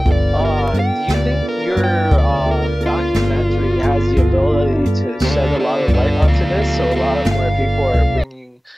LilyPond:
<<
  \new Staff \with { instrumentName = "Lead electric guitar" } { \time 12/8 \key g \mixolydian \tempo 4. = 58 d''8 bes'8 g''8 d''8 bes'8 g''8 d''8 bes'8 f'2~ | f'4 r8 <a' d''>8 <a' d''>8 <a' d''>8 <a' f''>8 <a' f''>8 <a' f''>8 f''4. | }
  \new Staff \with { instrumentName = "Tine electric piano" } { \time 12/8 \key g \mixolydian <b f' a'>8 <b f' g'>8 <b f' a'>8 <b f' g'>8 <b f' a'>8 <b f' b'>8 <b f' a'>8 <b f' a'>8 <b f' a'>8 <b f' a'>8 <b f' a'>8 <b f' a'>8 | <b f' a'>8 <b f' a'>8 <b f' a'>8 <b f' g'>8 <b f' a'>8 <b f' b'>8 <b f' a'>8 <b f' g'>8 <b f' a'>8 <b f' a'>8 <b f' a'>8 <b f' a'>8 | }
  \new Staff \with { instrumentName = "Tonewheel organ" } { \time 12/8 \key g \mixolydian <b d' f' a''>1. | <fis ees' bes' c''>8 <d' f' a' b'>1~ <d' f' a' b'>4. | }
  \new Staff \with { instrumentName = "Fingered electric bass" } { \clef bass \time 12/8 \key g \mixolydian g,,4 g,16 r16 d,8 r8 g,8 d,4. g,,4 g,,8 | g,,4 g,16 r16 d,8 r8 g,8 d,4. g,,4 c,8 | }
  \new DrumStaff \with { instrumentName = "Drums" } \drummode { \time 12/8 <hh bd>4 hh8 <hh sn>4 hh8 <hh bd>4 hh8 <hh sn>4 hh8 | <hh bd>4 hh8 <hh sn>4 <hh bd>8 <hh bd>4 hh8 <hh sn>4 <hh bd>8 | }
>>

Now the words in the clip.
Uh, do you think your uh, documentary has the ability to shed a lot of light onto this so a lot more people are bringing